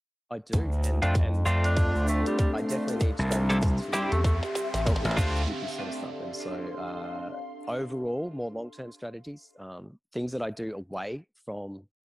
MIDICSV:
0, 0, Header, 1, 9, 480
1, 0, Start_track
1, 0, Key_signature, -1, "minor"
1, 0, Tempo, 618557
1, 414, Time_signature, 4, 2, 24, 8
1, 7540, End_track
2, 0, Start_track
2, 0, Title_t, "Ambient pad"
2, 0, Program_c, 0, 92
2, 414, Note_on_c, 0, 65, 77
2, 415, Note_on_c, 0, 84, 91
2, 416, Note_on_c, 0, 74, 73
2, 2315, Note_off_c, 0, 65, 0
2, 2315, Note_off_c, 0, 84, 0
2, 2316, Note_off_c, 0, 74, 0
2, 2330, Note_on_c, 0, 84, 89
2, 2331, Note_on_c, 0, 67, 80
2, 2331, Note_on_c, 0, 76, 77
2, 3995, Note_off_c, 0, 67, 0
2, 3995, Note_off_c, 0, 84, 0
2, 3996, Note_off_c, 0, 76, 0
2, 7540, End_track
3, 0, Start_track
3, 0, Title_t, "Ambient pad"
3, 0, Program_c, 1, 92
3, 412, Note_on_c, 1, 62, 83
3, 452, Note_on_c, 1, 69, 89
3, 633, Note_on_c, 1, 84, 80
3, 936, Note_on_c, 1, 77, 72
3, 2333, Note_on_c, 1, 60, 83
3, 2334, Note_off_c, 1, 77, 0
3, 2469, Note_on_c, 1, 67, 95
3, 2481, Note_on_c, 1, 76, 69
3, 3110, Note_off_c, 1, 62, 0
3, 3110, Note_off_c, 1, 69, 0
3, 4011, Note_off_c, 1, 67, 0
3, 4013, Note_off_c, 1, 60, 0
3, 4014, Note_off_c, 1, 76, 0
3, 4014, Note_off_c, 1, 84, 0
3, 4017, Note_on_c, 1, 62, 82
3, 4098, Note_on_c, 1, 69, 81
3, 4419, Note_on_c, 1, 77, 77
3, 4479, Note_on_c, 1, 84, 81
3, 5901, Note_off_c, 1, 69, 0
3, 5904, Note_off_c, 1, 62, 0
3, 6144, Note_off_c, 1, 77, 0
3, 6145, Note_off_c, 1, 84, 0
3, 7540, End_track
4, 0, Start_track
4, 0, Title_t, "Clean electric guitar"
4, 0, Program_c, 2, 27
4, 793, Note_on_c, 2, 65, 98
4, 797, Note_on_c, 2, 62, 81
4, 800, Note_on_c, 2, 60, 74
4, 804, Note_on_c, 2, 57, 80
4, 888, Note_off_c, 2, 57, 0
4, 888, Note_off_c, 2, 60, 0
4, 888, Note_off_c, 2, 65, 0
4, 889, Note_off_c, 2, 62, 0
4, 1130, Note_on_c, 2, 65, 88
4, 1134, Note_on_c, 2, 60, 66
4, 1138, Note_on_c, 2, 62, 69
4, 1141, Note_on_c, 2, 57, 75
4, 2322, Note_off_c, 2, 57, 0
4, 2322, Note_off_c, 2, 60, 0
4, 2322, Note_off_c, 2, 62, 0
4, 2322, Note_off_c, 2, 65, 0
4, 2714, Note_on_c, 2, 69, 113
4, 2716, Note_on_c, 2, 64, 89
4, 2719, Note_on_c, 2, 60, 81
4, 2721, Note_on_c, 2, 55, 91
4, 2774, Note_off_c, 2, 55, 0
4, 2774, Note_off_c, 2, 60, 0
4, 2774, Note_off_c, 2, 64, 0
4, 2774, Note_off_c, 2, 69, 0
4, 3050, Note_on_c, 2, 67, 86
4, 3051, Note_on_c, 2, 64, 66
4, 3056, Note_on_c, 2, 60, 73
4, 3060, Note_on_c, 2, 55, 69
4, 3189, Note_off_c, 2, 55, 0
4, 3189, Note_off_c, 2, 60, 0
4, 3189, Note_off_c, 2, 64, 0
4, 3189, Note_off_c, 2, 67, 0
4, 4010, Note_on_c, 2, 65, 104
4, 4013, Note_on_c, 2, 62, 74
4, 4016, Note_on_c, 2, 60, 80
4, 4020, Note_on_c, 2, 57, 85
4, 4200, Note_off_c, 2, 57, 0
4, 4200, Note_off_c, 2, 60, 0
4, 4200, Note_off_c, 2, 62, 0
4, 4200, Note_off_c, 2, 65, 0
4, 7540, End_track
5, 0, Start_track
5, 0, Title_t, "Tenor saxophone"
5, 0, Program_c, 3, 66
5, 1278, Note_on_c, 3, 62, 92
5, 1595, Note_off_c, 3, 62, 0
5, 1618, Note_on_c, 3, 57, 89
5, 1730, Note_off_c, 3, 57, 0
5, 1760, Note_on_c, 3, 55, 85
5, 1820, Note_off_c, 3, 55, 0
5, 1856, Note_on_c, 3, 55, 71
5, 1947, Note_off_c, 3, 55, 0
5, 3197, Note_on_c, 3, 57, 89
5, 3259, Note_off_c, 3, 57, 0
5, 3298, Note_on_c, 3, 57, 81
5, 3388, Note_off_c, 3, 57, 0
5, 7540, End_track
6, 0, Start_track
6, 0, Title_t, "Analog synth bass"
6, 0, Program_c, 4, 38
6, 413, Note_on_c, 4, 38, 91
6, 774, Note_off_c, 4, 38, 0
6, 798, Note_on_c, 4, 41, 90
6, 1118, Note_off_c, 4, 41, 0
6, 1134, Note_on_c, 4, 41, 96
6, 1494, Note_off_c, 4, 41, 0
6, 1515, Note_on_c, 4, 38, 87
6, 1733, Note_off_c, 4, 38, 0
6, 3199, Note_on_c, 4, 40, 93
6, 3415, Note_off_c, 4, 40, 0
6, 3678, Note_on_c, 4, 33, 93
6, 3894, Note_off_c, 4, 33, 0
6, 4015, Note_on_c, 4, 38, 99
6, 4237, Note_off_c, 4, 38, 0
6, 7540, End_track
7, 0, Start_track
7, 0, Title_t, "Slap bass"
7, 0, Program_c, 5, 36
7, 2475, Note_on_c, 5, 36, 98
7, 2933, Note_off_c, 5, 36, 0
7, 3915, Note_on_c, 5, 33, 92
7, 3997, Note_off_c, 5, 33, 0
7, 7540, End_track
8, 0, Start_track
8, 0, Title_t, "Riser"
8, 0, Program_c, 6, 103
8, 413, Note_on_c, 6, 60, 75
8, 4253, Note_off_c, 6, 60, 0
8, 7540, End_track
9, 0, Start_track
9, 0, Title_t, "Drums"
9, 412, Note_on_c, 9, 82, 51
9, 413, Note_on_c, 9, 38, 47
9, 413, Note_on_c, 9, 42, 64
9, 414, Note_on_c, 9, 36, 86
9, 489, Note_off_c, 9, 82, 0
9, 491, Note_off_c, 9, 36, 0
9, 491, Note_off_c, 9, 38, 0
9, 491, Note_off_c, 9, 42, 0
9, 560, Note_on_c, 9, 82, 26
9, 638, Note_off_c, 9, 82, 0
9, 649, Note_on_c, 9, 82, 93
9, 653, Note_on_c, 9, 42, 36
9, 727, Note_off_c, 9, 82, 0
9, 730, Note_off_c, 9, 42, 0
9, 796, Note_on_c, 9, 42, 53
9, 798, Note_on_c, 9, 82, 39
9, 874, Note_off_c, 9, 42, 0
9, 876, Note_off_c, 9, 82, 0
9, 891, Note_on_c, 9, 82, 49
9, 893, Note_on_c, 9, 36, 94
9, 894, Note_on_c, 9, 38, 50
9, 894, Note_on_c, 9, 42, 67
9, 968, Note_off_c, 9, 82, 0
9, 971, Note_off_c, 9, 36, 0
9, 971, Note_off_c, 9, 38, 0
9, 971, Note_off_c, 9, 42, 0
9, 1040, Note_on_c, 9, 82, 24
9, 1118, Note_off_c, 9, 82, 0
9, 1132, Note_on_c, 9, 82, 83
9, 1210, Note_off_c, 9, 82, 0
9, 1275, Note_on_c, 9, 42, 50
9, 1280, Note_on_c, 9, 82, 36
9, 1353, Note_off_c, 9, 42, 0
9, 1358, Note_off_c, 9, 82, 0
9, 1371, Note_on_c, 9, 38, 55
9, 1371, Note_on_c, 9, 42, 67
9, 1373, Note_on_c, 9, 36, 98
9, 1375, Note_on_c, 9, 82, 51
9, 1448, Note_off_c, 9, 38, 0
9, 1448, Note_off_c, 9, 42, 0
9, 1450, Note_off_c, 9, 36, 0
9, 1453, Note_off_c, 9, 82, 0
9, 1517, Note_on_c, 9, 82, 25
9, 1595, Note_off_c, 9, 82, 0
9, 1612, Note_on_c, 9, 82, 97
9, 1690, Note_off_c, 9, 82, 0
9, 1753, Note_on_c, 9, 82, 39
9, 1756, Note_on_c, 9, 42, 54
9, 1831, Note_off_c, 9, 82, 0
9, 1834, Note_off_c, 9, 42, 0
9, 1852, Note_on_c, 9, 38, 68
9, 1852, Note_on_c, 9, 42, 66
9, 1852, Note_on_c, 9, 82, 50
9, 1853, Note_on_c, 9, 36, 98
9, 1930, Note_off_c, 9, 38, 0
9, 1930, Note_off_c, 9, 42, 0
9, 1930, Note_off_c, 9, 82, 0
9, 1931, Note_off_c, 9, 36, 0
9, 1999, Note_on_c, 9, 82, 26
9, 2077, Note_off_c, 9, 82, 0
9, 2095, Note_on_c, 9, 82, 91
9, 2172, Note_off_c, 9, 82, 0
9, 2237, Note_on_c, 9, 42, 51
9, 2238, Note_on_c, 9, 82, 43
9, 2314, Note_off_c, 9, 42, 0
9, 2315, Note_off_c, 9, 82, 0
9, 2329, Note_on_c, 9, 82, 57
9, 2333, Note_on_c, 9, 36, 93
9, 2334, Note_on_c, 9, 38, 75
9, 2334, Note_on_c, 9, 42, 67
9, 2407, Note_off_c, 9, 82, 0
9, 2410, Note_off_c, 9, 36, 0
9, 2412, Note_off_c, 9, 38, 0
9, 2412, Note_off_c, 9, 42, 0
9, 2480, Note_on_c, 9, 82, 25
9, 2557, Note_off_c, 9, 82, 0
9, 2571, Note_on_c, 9, 82, 104
9, 2575, Note_on_c, 9, 38, 80
9, 2575, Note_on_c, 9, 42, 38
9, 2648, Note_off_c, 9, 82, 0
9, 2652, Note_off_c, 9, 38, 0
9, 2652, Note_off_c, 9, 42, 0
9, 2718, Note_on_c, 9, 42, 55
9, 2720, Note_on_c, 9, 82, 44
9, 2795, Note_off_c, 9, 42, 0
9, 2797, Note_off_c, 9, 82, 0
9, 2807, Note_on_c, 9, 82, 55
9, 2813, Note_on_c, 9, 36, 99
9, 2815, Note_on_c, 9, 38, 76
9, 2815, Note_on_c, 9, 42, 68
9, 2884, Note_off_c, 9, 82, 0
9, 2891, Note_off_c, 9, 36, 0
9, 2892, Note_off_c, 9, 38, 0
9, 2892, Note_off_c, 9, 42, 0
9, 2966, Note_on_c, 9, 82, 29
9, 3043, Note_off_c, 9, 82, 0
9, 3052, Note_on_c, 9, 82, 99
9, 3053, Note_on_c, 9, 38, 87
9, 3129, Note_off_c, 9, 82, 0
9, 3131, Note_off_c, 9, 38, 0
9, 3196, Note_on_c, 9, 82, 36
9, 3197, Note_on_c, 9, 42, 52
9, 3274, Note_off_c, 9, 82, 0
9, 3275, Note_off_c, 9, 42, 0
9, 3293, Note_on_c, 9, 36, 104
9, 3294, Note_on_c, 9, 38, 93
9, 3294, Note_on_c, 9, 42, 66
9, 3304, Note_on_c, 9, 82, 57
9, 3370, Note_off_c, 9, 36, 0
9, 3372, Note_off_c, 9, 38, 0
9, 3372, Note_off_c, 9, 42, 0
9, 3382, Note_off_c, 9, 82, 0
9, 3436, Note_on_c, 9, 38, 83
9, 3445, Note_on_c, 9, 82, 27
9, 3513, Note_off_c, 9, 38, 0
9, 3522, Note_off_c, 9, 82, 0
9, 3533, Note_on_c, 9, 38, 95
9, 3538, Note_on_c, 9, 82, 100
9, 3610, Note_off_c, 9, 38, 0
9, 3615, Note_off_c, 9, 82, 0
9, 3677, Note_on_c, 9, 38, 85
9, 3677, Note_on_c, 9, 42, 57
9, 3684, Note_on_c, 9, 82, 45
9, 3755, Note_off_c, 9, 38, 0
9, 3755, Note_off_c, 9, 42, 0
9, 3762, Note_off_c, 9, 82, 0
9, 3774, Note_on_c, 9, 36, 102
9, 3776, Note_on_c, 9, 38, 105
9, 3776, Note_on_c, 9, 42, 68
9, 3781, Note_on_c, 9, 82, 49
9, 3848, Note_off_c, 9, 38, 0
9, 3848, Note_on_c, 9, 38, 91
9, 3851, Note_off_c, 9, 36, 0
9, 3854, Note_off_c, 9, 42, 0
9, 3858, Note_off_c, 9, 82, 0
9, 3917, Note_on_c, 9, 82, 27
9, 3919, Note_off_c, 9, 38, 0
9, 3919, Note_on_c, 9, 38, 94
9, 3966, Note_off_c, 9, 38, 0
9, 3966, Note_on_c, 9, 38, 97
9, 3994, Note_off_c, 9, 82, 0
9, 4014, Note_on_c, 9, 36, 120
9, 4016, Note_on_c, 9, 49, 91
9, 4020, Note_on_c, 9, 82, 86
9, 4044, Note_off_c, 9, 38, 0
9, 4092, Note_off_c, 9, 36, 0
9, 4094, Note_off_c, 9, 49, 0
9, 4098, Note_off_c, 9, 82, 0
9, 4158, Note_on_c, 9, 82, 42
9, 4236, Note_off_c, 9, 82, 0
9, 7540, End_track
0, 0, End_of_file